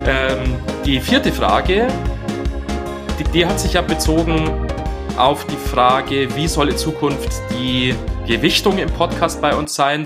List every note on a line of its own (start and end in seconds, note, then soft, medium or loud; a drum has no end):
0.00 0.27 F4 medium
0.00 0.27 C#5 medium
0.05 0.25 C2 loud
0.05 0.64 C3 medium
0.05 1.62 G#3 medium
0.05 1.62 C4 medium
0.05 1.62 D#4 medium
0.05 1.62 C5 medium
0.05 kick medium
0.05 ride medium
0.28 0.43 C#2 medium
0.28 0.40 C4 medium
0.28 0.40 D#4 medium
0.28 0.40 G#4 medium
0.28 0.41 D#5 medium
0.28 snare loud
0.28 ride medium
0.45 0.79 D#2 medium
0.45 kick medium
0.45 ride medium
0.68 0.80 C4 medium
0.68 0.80 D#4 medium
0.68 0.80 G#4 medium
0.68 0.80 A#4 loud
0.68 snare loud
0.68 ride medium
0.85 1.19 D#2 medium
0.85 kick loud
0.85 ride medium
1.08 1.14 C4 medium
1.08 1.14 D#4 medium
1.08 1.14 G#4 medium
1.08 1.24 A#4 medium
1.08 1.14 F5 medium
1.08 snare loud
1.08 ride medium
1.16 1.30 C4 medium
1.16 1.30 D#4 medium
1.16 1.30 G#4 medium
1.16 1.30 D#5 medium
1.25 1.59 C2 medium
1.25 1.48 C4 medium
1.25 1.48 G#4 medium
1.25 ride medium
1.48 1.87 G3 medium
1.48 1.54 C4 medium
1.48 1.54 D#4 medium
1.48 1.87 D#4 medium
1.48 1.54 G#4 medium
1.48 1.54 D#5 loud
1.48 snare loud
1.48 ride medium
1.56 1.65 C4 medium
1.56 1.65 D#4 medium
1.56 1.65 G#4 medium
1.56 1.65 F5 medium
1.65 1.85 C#2 loud
1.65 2.24 C#3 medium
1.65 3.22 G#3 medium
1.65 3.22 C#4 medium
1.65 3.22 F4 medium
1.65 1.71 C5 medium
1.65 kick loud
1.65 ride medium
1.70 3.25 C#5 medium
1.87 2.02 A#1 medium
1.87 2.00 C#4 medium
1.87 2.00 F4 medium
1.87 2.00 G#4 medium
1.87 2.00 F5 loud
1.87 snare loud
1.87 ride medium
2.05 2.39 G#1 medium
2.05 kick medium
2.05 ride medium
2.28 2.40 C#4 medium
2.28 2.40 F4 medium
2.28 2.40 G#4 medium
2.28 2.40 F5 medium
2.28 snare loud
2.28 ride medium
2.45 2.65 C2 medium
2.45 kick loud
2.45 ride medium
2.68 2.83 C#2 medium
2.68 2.74 C#4 medium
2.68 2.74 F4 medium
2.68 2.74 G#4 medium
2.68 2.74 F5 loud
2.68 snare loud
2.68 ride medium
2.76 2.90 C#4 medium
2.76 2.90 F4 medium
2.76 2.90 G#4 medium
2.76 2.85 F5 medium
2.85 3.05 C#2 medium
2.85 3.08 D#5 medium
2.85 3.08 C6 medium
2.85 ride medium
3.08 3.23 D2 medium
3.08 3.47 C5 medium
3.08 3.46 G#5 medium
3.08 snare loud
3.08 ride medium
3.25 3.45 D#2 loud
3.25 3.84 D#3 medium
3.25 4.83 A#3 medium
3.25 4.83 D#4 medium
3.25 4.83 G4 medium
3.25 4.83 D#5 medium
3.25 kick loud
3.25 ride medium
3.48 3.63 A#1 medium
3.48 3.60 D#4 medium
3.48 3.60 G4 medium
3.48 3.60 A#4 medium
3.48 3.60 G5 loud
3.48 snare loud
3.48 ride medium
3.65 3.85 C#2 medium
3.65 kick loud
3.65 ride medium
3.88 4.03 C2 medium
3.88 4.00 D#4 medium
3.88 4.00 G4 medium
3.88 4.01 A#4 medium
3.88 4.01 G5 loud
3.88 snare loud
3.88 ride medium
4.05 4.39 A#1 loud
4.05 kick loud
4.05 snare medium
4.17 snare medium
4.29 4.45 G3 medium
4.29 4.45 D#4 medium
4.29 4.35 D#4 medium
4.29 4.35 G4 medium
4.29 4.35 A#4 medium
4.29 4.35 G5 medium
4.37 4.51 D#4 medium
4.37 4.51 G4 medium
4.37 4.51 A#4 medium
4.37 4.51 G5 medium
4.37 high tom medium
4.46 4.66 B1 medium
4.46 4.69 A#3 medium
4.46 4.68 G4 medium
4.46 mid tom medium
4.69 4.83 C2 medium
4.69 5.08 C#4 medium
4.69 4.75 D#4 medium
4.69 4.75 G4 medium
4.69 5.07 A#4 medium
4.69 4.75 A#4 medium
4.69 4.75 C#5 medium
4.69 floor tom loud
4.77 4.85 D#4 medium
4.77 4.85 G4 medium
4.77 4.86 A#4 medium
4.77 4.86 G5 loud
4.77 floor tom medium
4.85 5.20 C#2 loud
4.85 5.45 C#3 medium
4.85 6.43 G#3 medium
4.85 6.44 C#4 medium
4.85 6.43 F4 soft
4.85 5.29 G4 medium
4.85 6.45 C#5 medium
4.85 6.44 C#5 medium
4.85 6.45 F5 medium
4.85 6.45 C#6 medium
4.85 kick medium
4.85 crash medium
5.09 5.21 C#4 medium
5.09 5.21 F4 medium
5.09 5.21 G#4 medium
5.09 5.21 F5 medium
5.09 snare medium
5.09 closed hi-hat medium
5.26 5.46 F2 medium
5.26 6.48 G#4 medium
5.26 closed hi-hat medium
5.49 5.63 D#2 medium
5.49 5.61 C#4 medium
5.49 5.61 F4 medium
5.49 5.61 G#4 medium
5.49 5.61 G5 medium
5.49 snare medium
5.49 closed hi-hat medium
5.66 6.00 C#2 medium
5.66 kick loud
5.66 closed hi-hat medium
5.89 6.02 C#4 medium
5.89 6.02 F4 medium
5.89 6.02 G#4 medium
5.89 6.02 G5 medium
5.89 snare loud
5.89 closed hi-hat medium
6.06 6.40 G#1 medium
6.06 closed hi-hat medium
6.30 6.42 C#4 medium
6.30 6.42 F4 medium
6.30 6.42 G#4 medium
6.30 6.42 F5 medium
6.30 snare loud
6.30 closed hi-hat medium
6.46 6.81 C2 medium
6.46 7.07 C3 medium
6.46 8.04 G3 medium
6.46 8.04 C4 soft
6.46 6.52 D#4 soft
6.46 8.04 A#4 medium
6.46 7.29 A#4 medium
6.46 8.86 C5 medium
6.46 8.06 E5 medium
6.46 8.06 G5 medium
6.46 8.06 A#5 medium
6.46 kick medium
6.46 closed hi-hat medium
6.51 8.07 E4 medium
6.70 6.82 A#3 medium
6.70 6.82 E4 medium
6.70 6.82 G4 medium
6.70 6.82 C5 medium
6.70 snare loud
6.70 closed hi-hat medium
6.87 7.07 E2 medium
6.87 closed hi-hat medium
7.10 7.25 C2 medium
7.10 7.22 A#3 medium
7.10 7.22 E4 medium
7.10 7.23 G4 medium
7.10 7.23 C5 medium
7.10 snare medium
7.10 closed hi-hat medium
7.27 7.61 G1 medium
7.27 7.91 C5 medium
7.27 kick loud
7.27 closed hi-hat medium
7.50 7.63 A#3 medium
7.50 7.63 E4 medium
7.50 7.63 G4 medium
7.50 7.63 C5 medium
7.50 snare medium
7.50 closed hi-hat medium
7.67 7.87 D#1 medium
7.67 closed hi-hat medium
7.91 8.05 E1 medium
7.91 8.03 A#3 medium
7.91 8.03 E4 medium
7.91 8.03 G4 medium
7.91 8.03 C5 medium
7.91 snare loud
7.91 closed hi-hat medium
8.07 8.42 F1 medium
8.07 8.87 G#3 medium
8.07 8.87 C4 medium
8.07 8.87 F4 medium
8.07 8.87 C5 medium
8.07 8.87 F5 medium
8.07 9.65 G#5 medium
8.07 8.87 C6 medium
8.07 kick medium
8.07 closed hi-hat medium
8.31 8.43 G#3 medium
8.31 8.43 C4 medium
8.31 8.43 F4 medium
8.31 8.43 C5 medium
8.31 snare medium
8.31 closed hi-hat medium
8.48 8.82 G#1 medium
8.48 8.71 G3 medium
8.48 8.70 D#4 medium
8.48 closed hi-hat medium
8.71 8.83 G#3 medium
8.71 8.88 G#3 medium
8.71 8.83 C4 medium
8.71 8.83 F4 medium
8.71 8.87 F4 medium
8.71 8.83 D#5 medium
8.71 snare medium
8.71 closed hi-hat medium
8.88 9.22 A#1 medium
8.88 9.48 A#2 medium
8.88 9.65 G#3 medium
8.88 9.65 C4 medium
8.88 9.65 D4 medium
8.88 9.49 D4 medium
8.88 9.65 A#4 medium
8.88 9.49 A#4 medium
8.88 9.65 C5 medium
8.88 9.65 D5 medium
8.88 9.65 A#5 medium
8.88 kick loud
8.88 closed hi-hat medium
9.11 9.23 A#3 medium
9.11 9.23 D4 medium
9.11 9.23 G#4 medium
9.11 9.23 C5 medium
9.11 snare loud
9.11 closed hi-hat medium
9.28 9.48 C#2 medium
9.28 closed hi-hat medium
9.51 9.65 D2 medium
9.51 9.63 A#3 medium
9.51 9.63 D4 medium
9.51 9.63 G#4 medium
9.51 9.63 D5 medium
9.51 snare loud
9.51 closed hi-hat medium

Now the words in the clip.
Ähm, die vierte Frage, die, die hat sich ja bezogen auf die Frage, wie soll in Zukunft die Gewichtung im Podcast bei uns sein?